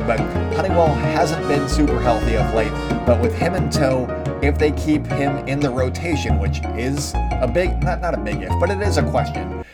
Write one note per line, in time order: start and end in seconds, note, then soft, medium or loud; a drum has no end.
0.00 0.30 A#1 loud
0.00 0.13 D3 medium
0.00 0.35 B3 medium
0.00 0.13 D4 medium
0.00 0.36 G#4 medium
0.00 0.13 D5 medium
0.00 high conga soft
0.18 0.33 F3 medium
0.18 0.33 F4 medium
0.18 0.33 F5 medium
0.18 cowbell medium
0.18 high conga loud
0.18 claves medium
0.35 0.67 F2 loud
0.35 0.63 G#3 medium
0.35 0.52 D4 medium
0.35 0.63 G#4 medium
0.35 0.52 A#4 medium
0.35 0.64 G#5 medium
0.35 cowbell medium
0.35 high conga soft
0.51 0.62 D4 medium
0.51 0.62 A#4 medium
0.51 cowbell loud
0.51 high conga soft
0.51 claves medium
0.69 0.85 F2 medium
0.69 0.97 F3 medium
0.69 1.18 D4 medium
0.69 0.98 F4 medium
0.69 1.17 A#4 loud
0.69 0.98 F5 medium
0.69 high conga soft
0.86 1.65 D#2 loud
0.86 cowbell medium
0.86 high conga medium
1.03 1.31 D#3 medium
1.03 1.31 D#4 medium
1.03 1.31 D#5 medium
1.03 high conga medium
1.20 1.37 F#4 medium
1.20 1.37 C#5 loud
1.20 cowbell loud
1.20 high conga soft
1.20 claves medium
1.36 1.65 F#3 medium
1.36 1.65 F#4 medium
1.36 1.71 F#4 medium
1.36 1.70 D#5 loud
1.36 1.65 F#5 medium
1.36 high conga soft
1.54 cowbell medium
1.54 high conga medium
1.70 2.19 A#1 loud
1.70 1.85 D#4 medium
1.70 1.79 F#4 medium
1.70 1.85 D#5 medium
1.70 1.79 D#5 medium
1.70 1.85 D#6 medium
1.70 cowbell medium
1.70 high conga soft
1.87 2.02 F#3 medium
1.87 2.02 F#4 medium
1.87 2.52 F#4 medium
1.87 2.52 C#5 loud
1.87 2.02 F#5 medium
1.87 cowbell loud
1.87 high conga soft
1.87 low conga medium
1.87 claves medium
2.05 2.33 D#3 medium
2.05 2.33 D#4 loud
2.05 2.33 D#5 loud
2.05 high conga soft
2.05 low conga medium
2.22 3.01 A#1 loud
2.22 cowbell medium
2.22 high conga soft
2.38 2.53 F3 medium
2.38 2.54 F4 medium
2.38 2.54 F5 medium
2.38 high conga medium
2.38 claves medium
2.56 2.84 D3 medium
2.56 2.85 D4 medium
2.56 2.71 D4 medium
2.56 2.71 A#4 medium
2.56 2.84 D5 medium
2.56 cowbell loud
2.56 high conga soft
2.72 3.04 D4 medium
2.72 3.04 A#4 medium
2.72 high conga soft
2.90 3.04 F3 medium
2.90 3.04 F4 medium
2.90 3.05 F5 medium
2.90 cowbell medium
2.90 high bongo medium
2.90 high conga medium
2.90 claves medium
3.07 3.39 F2 medium
3.07 3.35 G#3 medium
3.07 3.75 B3 medium
3.07 3.75 G#4 medium
3.07 3.35 G#4 medium
3.07 3.35 G#5 medium
3.07 cowbell medium
3.07 high bongo loud
3.07 high conga soft
3.23 cowbell loud
3.23 low bongo medium
3.23 high conga soft
3.23 claves medium
3.41 3.57 F2 medium
3.41 3.69 F3 medium
3.41 3.69 F4 medium
3.41 3.69 F5 medium
3.41 low bongo medium
3.41 high conga soft
3.57 4.37 D#2 loud
3.57 cowbell medium
3.57 low bongo medium
3.57 high conga medium
3.74 3.89 D#3 medium
3.74 3.89 D#4 medium
3.74 3.89 D#5 medium
3.74 low bongo medium
3.74 high conga medium
3.91 4.40 F#3 medium
3.91 4.26 C#4 medium
3.91 4.40 F4 medium
3.91 high conga soft
3.91 claves medium
4.09 4.25 D#4 medium
4.09 4.25 F#4 medium
4.09 4.25 A#4 medium
4.09 4.25 D#5 medium
4.09 high conga soft
4.26 4.43 C#4 medium
4.26 4.43 F#4 medium
4.26 4.43 A#4 medium
4.26 4.43 C#5 medium
4.26 high conga medium
4.43 4.90 D#2 loud
4.43 high conga soft
4.60 4.75 F#3 soft
4.60 4.75 C#4 soft
4.60 4.75 F4 medium
4.60 high conga soft
4.60 low conga medium
4.60 claves medium
4.77 high conga soft
4.77 low conga medium
4.94 5.73 A#1 medium
4.94 high conga soft
5.10 5.27 F#4 medium
5.10 5.27 C#5 medium
5.10 5.27 D#5 medium
5.10 5.27 F#5 medium
5.10 high conga medium
5.10 claves medium
5.27 5.76 G#3 medium
5.27 5.76 D4 medium
5.27 5.76 F4 medium
5.27 5.38 A#4 medium
5.27 5.38 D5 medium
5.27 5.37 F5 medium
5.27 high conga soft
5.45 high conga soft
5.61 high conga medium
5.61 claves medium
5.78 6.10 F2 medium
5.78 high conga soft
5.95 high conga soft
5.95 claves medium
6.12 6.28 F2 medium
6.12 6.29 G#5 loud
6.12 high conga soft
6.29 7.08 D#2 loud
6.29 6.61 F5 medium
6.29 high conga medium
6.46 high conga medium
6.63 6.86 F#3 medium
6.63 6.86 C#4 medium
6.63 6.87 F4 medium
6.63 6.80 F#5 medium
6.63 high conga soft
6.63 claves medium
6.81 high conga soft
6.97 high conga medium
7.14 7.61 A#1 loud
7.14 7.31 G#5 loud
7.14 high conga soft
7.31 7.63 F5 medium
7.31 high conga soft
7.31 low conga medium
7.31 claves medium
7.48 high conga soft
7.48 low conga medium
7.65 8.45 A#1 loud
7.65 7.76 F#5 medium
7.65 high conga soft
7.82 high conga medium
7.82 claves medium
7.99 high conga soft
8.15 8.39 G#3 medium
8.15 8.39 D4 medium
8.15 8.39 F4 medium
8.15 high conga soft
8.32 high conga medium
8.32 claves medium
8.50 8.82 F2 loud
8.50 8.66 A#5 loud
8.50 high conga soft
8.67 8.84 G#5 medium
8.67 high conga soft
8.67 claves medium
8.84 9.00 F2 medium
8.84 8.99 G#3 medium
8.84 9.00 D4 soft
8.84 9.00 F4 medium
8.84 9.01 B4 medium
8.84 high conga soft
9.01 9.62 D#2 loud
9.01 9.17 D5 medium
9.01 high conga medium
9.17 9.35 F5 medium
9.17 high conga medium
9.34 9.62 F#3 medium
9.34 9.62 C#4 medium
9.34 9.62 F4 medium
9.34 9.52 F#5 loud
9.34 high conga soft
9.34 claves medium
9.51 9.62 A#4 medium
9.51 high conga soft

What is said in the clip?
But Honeywell hasn't been super healthy of late. But with him in tow, if they keep him in the rotation, which is a big, not, not a big if, but it is a question,